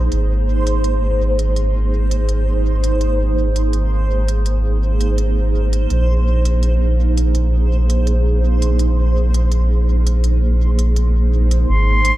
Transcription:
Already playing: A#3 D#4 G#4 C5
0.12 G#1, closed hi-hat
0.67 closed hi-hat
0.84 closed hi-hat
1.39 closed hi-hat
1.56 closed hi-hat
2.11 closed hi-hat
2.29 closed hi-hat
2.84 closed hi-hat
3.01 closed hi-hat
3.56 closed hi-hat
3.73 closed hi-hat
4.28 closed hi-hat
4.46 closed hi-hat
5.01 closed hi-hat
5.18 closed hi-hat
5.73 closed hi-hat
5.90 A#1, closed hi-hat
6.45 closed hi-hat
6.63 closed hi-hat
7.17 closed hi-hat
7.35 closed hi-hat
7.90 closed hi-hat
8.07 closed hi-hat
8.62 closed hi-hat
8.79 closed hi-hat
9.34 closed hi-hat
9.52 closed hi-hat
10.07 closed hi-hat
10.24 closed hi-hat
10.79 closed hi-hat
10.96 closed hi-hat
11.51 closed hi-hat
11.69 G#1 C6
11.79 D#4
11.97 G#4
12.05 closed hi-hat

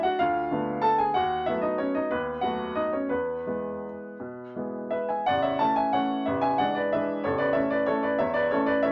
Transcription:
Already playing: F#3 A3 D4
0.03 F#4 F#5
0.19 D2 F4 F5
0.51 D3 A3 B3
0.82 A4 A5
0.98 G#4 G#5
1.14 D#2 F#4 F#5
1.46 F#3 A3 B3 E4 E5
1.62 D#4 D#5
1.78 C#4 C#5
1.95 D#4 D#5
2.11 D#2 B3 B4
2.41 F#3 A3 B3 F#4 F#5
2.75 D#4 D#5
2.93 C#4 C#5
3.09 E2 B3 B4
3.46 E3 G#3 B3
4.20 B2
4.56 E3 G#3 B3
4.91 B4 E5
5.09 E5 G#5
5.26 A0 A1 D5 F#5
5.42 C#5 E5
5.59 E3 A3 C#4 E5 A5
5.76 E5 G#5
5.93 E3 A3 C#4 C#5 F#5
6.26 A0 A1 B4 E5
6.41 E5 G#5
6.58 E3 G#3 D4 D5 F#5
6.75 B4 D5
6.93 E3 G#3 D4 B4 E5
7.24 A0 A1 A4 C#5
7.38 B4 D5
7.53 E3 A3 C#4 C#5 E5
7.70 B4 D5
7.86 E3 A3 C#4 A4 C#5
8.03 B4 D5
8.19 E1 E2 C#5 E5
8.34 B4 D5
8.51 E3 A3 C#4 A4 C#5
8.66 B4 D5
8.83 E3 A3 C#4 C#5 E5

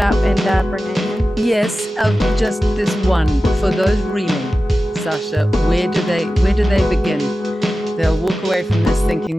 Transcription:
Already playing: G#3 F#4 B4
0.10 G#1 G#3 F#4 G#4, open hi-hat
0.14 B4
0.37 snare, open hi-hat
0.53 G#4, kick
0.78 open hi-hat
0.95 B4, snare, open hi-hat
1.20 kick
1.37 G#4, open hi-hat
1.63 snare
1.79 G#4, open hi-hat
2.04 G#2, snare
2.20 F#1 G#3 F#4 B4, snare, open hi-hat
2.45 closed hi-hat
2.62 G#4, kick, open hi-hat
2.86 snare, open hi-hat
3.03 B1 G#4, closed hi-hat
3.28 kick, open hi-hat
3.44 G#1 G#3 F#4 G#4 B4, kick, open hi-hat
3.71 snare
3.86 G#4, kick, open hi-hat
4.28 B4, snare, open hi-hat
4.53 kick
4.70 G#4, kick, open hi-hat
4.96 snare
5.11 G#4, open hi-hat
5.36 G#2
5.53 F#1 G#3 F#4 B4, open hi-hat
5.77 closed hi-hat
5.94 G#4, snare, open hi-hat
6.19 closed hi-hat
6.36 B1 G#4, kick, open hi-hat
6.63 snare
6.77 G#1 G#3 F#4 B4, kick, open hi-hat
7.04 snare
7.19 G#4, open hi-hat
7.45 closed hi-hat
7.62 G#4, snare, open hi-hat
7.87 closed hi-hat
8.03 B4, kick, open hi-hat
8.30 snare
8.45 G#4, open hi-hat
8.69 G#2, snare
8.86 F#1 G#3 F#4 G#4 B4, open hi-hat

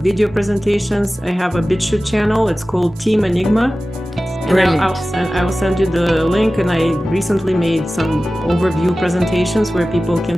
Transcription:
Already playing: A1 C#3 E3 A3 C#4 E4
0.09 shaker
0.20 shaker
0.33 A1
0.43 shaker
0.56 shaker
0.68 shaker
0.80 B1
0.91 shaker
1.04 shaker
1.15 shaker
1.27 shaker
1.39 shaker
1.51 A1 E3 A3 C#4, shaker
1.62 shaker
1.87 C#2, shaker
2.00 shaker
2.11 shaker
2.25 A1
2.35 shaker
2.47 shaker
2.60 shaker
2.73 A1
2.84 shaker
2.96 shaker
3.08 shaker
3.20 A1, shaker
3.32 shaker
3.44 B1 B2 B3 C#4 D4 F#4 B4, shaker
3.56 shaker
3.68 B3 C#4 D4 F#4 C#5
3.80 shaker
3.93 B3 C#4 D4 F#4 B4, shaker
4.05 shaker
4.16 B1 B3 C#4 D4 E4 F#4 A4
4.29 shaker
4.40 B3 C#4 D4 F#4 B4, shaker
4.52 shaker
4.65 F#1 B3 C#4 D4 F#4 A4
4.76 shaker
4.88 B3 C#4 D4 F#4 D5, shaker
5.00 shaker
5.14 B3 C#4 D4 F#4 B4
5.24 shaker
5.37 B1 B2 B3 C#4 D4 F#4 B4, shaker
5.48 shaker
5.62 B3 C#4 D4 F#4 C#5
5.71 shaker
5.84 B3 C#4 D4 F#4 B4, shaker
5.96 shaker
6.09 B1 B3 C#4 D4 F#4 B4 C#5
6.20 shaker
6.31 B3 C#4 D4 F#4 B4, shaker
6.44 shaker
6.56 B1 B3 C#4 D4 F#4 B4
6.67 shaker
6.80 B3 C#4 D4 F#4 B4, shaker
6.92 shaker
7.05 A1 A2 A3 C#4 E4 G4 A4
7.16 shaker
7.28 shaker
7.40 shaker
7.52 A3 C#4 E4 G4 A4
7.64 shaker
7.76 A3 C#4 E4 G4 B4, shaker
7.88 shaker
8.00 A1 A3 C#4 E4 G4 A4 B4
8.12 shaker
8.23 A3 C#4 E4 G4 A4, shaker
8.35 shaker
8.49 E2 A3 C#4 E4 G4 A4
8.59 shaker
8.71 A3 C#4 E4 G4 B4, shaker
8.84 shaker
8.96 A2 A3 C#4 E4 F#4 G4 A4
9.08 shaker
9.20 A1 A3 C#4 E4 G4 A4, shaker
9.32 shaker
9.45 A3 C#4 E4 G4 A4
9.56 shaker
9.68 A3 C#4 E4 G4 A4, shaker
9.80 shaker
9.93 A1 A3 C#4 E4 G4 B4
10.04 shaker
10.16 A3 C#4 E4 G4 B4, shaker
10.28 shaker

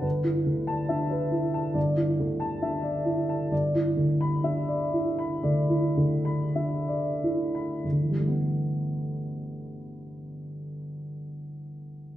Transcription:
0.01 G1 B4
0.24 E4
0.46 D2
0.67 A5
0.89 D4 E5
1.11 B4
1.32 E4
1.54 A5
1.74 G1 D5
1.97 E4
2.19 D2
2.40 A5
2.62 D4 E5
2.83 D5
3.05 E4
3.29 A5
3.52 G1 D5
3.75 E4
3.97 D2
4.21 B5
4.43 D4 E5
4.68 D5
4.93 E4
5.19 B5
5.43 D2 D5
5.70 E4
5.97 D2
6.25 B5
6.55 D4 E5
6.88 D5
7.24 E4
7.55 B5
7.84 G1
7.92 D2
8.01 E3
8.10 G3
8.19 A3
8.28 B3

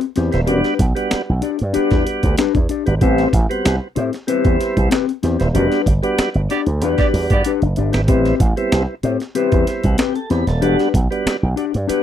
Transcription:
0.01 muted clean electric guitar stroke, closed hi-hat
0.16 E2 C4 G4 C5, snare, closed hi-hat
0.32 D#1 G3 B3 C4 E4, snare, closed hi-hat
0.47 E1 G3 B3 C#4 D4 F#4 A#4, closed hi-hat
0.59 D4 G4 B4
0.64 snare, closed hi-hat
0.79 B1, kick, closed hi-hat
0.95 G3 B3 D4 F#4, muted clean electric guitar stroke, closed hi-hat
1.11 muted clean electric guitar stroke, muted slap bass stroke, snare, closed hi-hat
1.29 B1
1.42 D4 F#4 G4 D5, closed hi-hat
1.59 G2, muted clean electric guitar stroke, closed hi-hat
1.73 G3 B3 D4 F#4 G4 B4, muted slap bass stroke, closed hi-hat
1.91 E2, kick, snare, closed hi-hat
2.06 muted clean electric guitar stroke, closed hi-hat
2.23 D2, kick, closed hi-hat
2.38 D4 G4 B4, snare, closed hi-hat
2.55 E2, muted clean electric guitar stroke, kick, closed hi-hat
2.69 D4 G4 D5, closed hi-hat
2.86 G#1 G3 B3 D4 F#4, closed hi-hat
3.01 A1 G3 B3 C4 E4 G4 B4, kick, closed hi-hat
3.18 snare, closed hi-hat
3.33 A1, kick, closed hi-hat
3.50 G3 B3 C4 F#4, muted clean electric guitar stroke, closed hi-hat
3.65 C2, muted clean electric guitar stroke, snare, closed hi-hat
3.95 A2 C4 E4 G4 C5, closed hi-hat
4.13 muted clean electric guitar stroke, snare, closed hi-hat
4.27 G3 B3 C4 E4 G4 B4, closed hi-hat
4.45 E2, kick, closed hi-hat
4.59 muted clean electric guitar stroke, snare, closed hi-hat
4.77 C2, kick, closed hi-hat
4.90 C4 G4 B4, snare, closed hi-hat
5.08 muted clean electric guitar stroke, closed hi-hat
5.23 E2 C4 G4 C5, snare, closed hi-hat
5.39 D#1 G3 B3 C4 E4, muted clean electric guitar stroke, snare, closed hi-hat
5.54 E1 G3 B3 C#4 D4 F#4 A#4, closed hi-hat
5.67 D4 G4 B4
5.72 snare, closed hi-hat
5.86 G1, kick, closed hi-hat
6.03 G3 B3 D4 F#4, muted clean electric guitar stroke, closed hi-hat
6.18 muted slap bass stroke, muted clean electric guitar stroke, snare, closed hi-hat
6.34 G1, closed hi-hat
6.49 B3 D4 F#4 G4 D5, snare, closed hi-hat
6.66 D2, muted clean electric guitar stroke, closed hi-hat
6.81 E2 G3 B3 D4 F4 G4 B4, closed hi-hat
6.89 F#4
6.98 B3 G4 D5, kick, snare, closed hi-hat
7.14 E2, muted clean electric guitar stroke, open hi-hat
7.30 G2 B3 G4 D5, muted clean electric guitar stroke, kick, closed hi-hat
7.45 D4 G4 B4, closed hi-hat
7.62 F#1, muted clean electric guitar stroke, closed hi-hat
7.76 G1 D4 G4 D5, closed hi-hat
7.93 G#1 G3 B3 D4 E4, muted clean electric guitar stroke, snare, closed hi-hat
8.07 A1 G3 B3 C4 E4 G4 B4, kick, closed hi-hat
8.25 snare, closed hi-hat
8.40 A1, kick, closed hi-hat
8.57 G3 B3 C4 E4, muted clean electric guitar stroke, closed hi-hat
8.72 C2, snare, closed hi-hat
9.03 A2 C4 E4 G4 C5, closed hi-hat
9.20 muted clean electric guitar stroke, snare, closed hi-hat
9.35 G3 B3 C4 E4 G4 B4, closed hi-hat
9.52 E2, kick, closed hi-hat
9.67 snare, closed hi-hat
9.84 C2 F#4, muted clean electric guitar stroke, kick, closed hi-hat
9.98 C4 G4 B4, snare, closed hi-hat
10.15 A4, muted clean electric guitar stroke, closed hi-hat
10.30 E2 C4 G4 B4 C5, snare, closed hi-hat
10.47 D#1 A4, muted clean electric guitar stroke, snare, closed hi-hat
10.61 E1 G3 B3 D4 F#4 G4 B4, closed hi-hat
10.79 snare, closed hi-hat
10.94 B1, kick, closed hi-hat
11.10 G3 B3 D4 F#4, muted clean electric guitar stroke, closed hi-hat
11.25 muted clean electric guitar stroke, muted slap bass stroke, snare, closed hi-hat
11.43 B1
11.56 D4 F#4 G4 D5, closed hi-hat
11.73 G2, muted clean electric guitar stroke, closed hi-hat
11.87 G3 B3 D4 F#4 G4 B4, muted slap bass stroke, closed hi-hat

